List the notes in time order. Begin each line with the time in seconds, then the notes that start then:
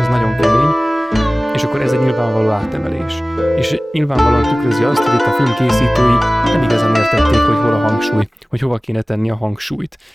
Already playing: B1 B2 E4 B4
0.39 E4 G#4 B4
0.43 D5
1.11 A1 A3 D4 C5
1.85 A4 B4 C5
2.60 E2 E3 C4
2.99 E4
3.37 A4 B4 C5
4.15 D2 D3 F4 A4
4.44 C5
4.71 B4
4.91 C4 D4 F4
4.97 A4
5.02 B4
5.06 A4
5.20 B4
5.46 C5
5.69 A1 A3 E4 C5
5.95 D5
6.22 B4
6.43 F3 C4 D4 C5
6.70 D5
6.95 E5
7.17 D2 D3 D4 D5
7.25 C5
7.33 D5
7.91 B3 D4 F4